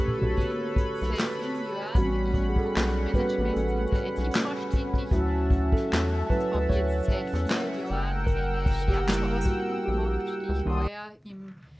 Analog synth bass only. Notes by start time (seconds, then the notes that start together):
0.22 B1
0.77 B1
1.02 B1
1.96 A1
2.77 B1
3.38 A1
3.56 A1
4.18 B1
5.12 D2
5.93 E2
6.55 D2
6.71 D2
7.33 E2
7.90 F#1
9.88 A#1
10.49 C#2
10.66 C2